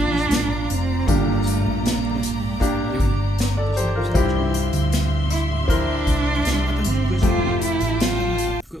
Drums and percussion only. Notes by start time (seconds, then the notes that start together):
0.31 snare, closed hi-hat
0.70 closed hi-hat
1.08 kick, closed hi-hat
1.47 closed hi-hat
1.86 snare, closed hi-hat
2.23 closed hi-hat
2.61 kick, closed hi-hat
3.00 kick, closed hi-hat
3.38 snare, closed hi-hat
3.77 closed hi-hat
4.15 kick, closed hi-hat
4.54 closed hi-hat
4.73 closed hi-hat
4.92 snare, closed hi-hat
5.30 closed hi-hat
5.69 kick, closed hi-hat
6.07 kick, closed hi-hat
6.45 snare, closed hi-hat
6.84 closed hi-hat
7.23 kick, closed hi-hat
7.61 closed hi-hat
7.80 closed hi-hat
8.00 snare, closed hi-hat
8.38 closed hi-hat